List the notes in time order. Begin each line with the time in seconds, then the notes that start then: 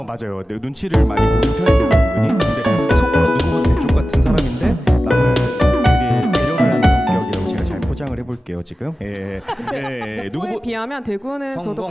0.94 A1 C#4 E4 A4, kick
1.17 A1 A4
1.31 A1
1.43 A1, snare
1.66 A1 C#4 E4 A4 C#5, kick
1.80 mid tom
1.91 A1 E5, kick
2.17 A2
2.29 mid tom
2.40 A1 D5, snare
2.65 A2 C#5, mid tom
2.78 C#4 E4 A4
2.89 E1 B3 E4 G#4 B4, kick
3.14 E2 B4
3.27 B3 E4 G#4
3.40 E1, snare
3.52 B3 E4 G#4
3.65 E1, kick
3.77 mid tom
3.89 E1, kick
4.13 E1, kick
4.26 E1, mid tom
4.38 E1, snare
4.63 E1, mid tom
4.87 B1 B3 D4 F#4, kick
5.11 B1 B4
5.24 B1
5.36 B1, snare
5.60 B1 B3 D4 F#4 D5, kick
5.73 mid tom
5.84 B1 F#5, kick
6.10 B2
6.23 mid tom
6.33 B1 D5, snare
6.58 B2 E5, mid tom
6.72 B3 D4 F#4
6.83 F#1 A3 C#4 F#4 F#5, kick
7.07 F#2 A5
7.21 A3 C#4 F#4
7.33 F#1, snare
7.46 A3 C#4 F#4
7.58 F#1, kick
7.70 mid tom
7.82 F#1, kick
8.07 F#1, kick
8.19 F#1, mid tom
8.32 F#1, clap
8.56 F#1, clap
8.69 clap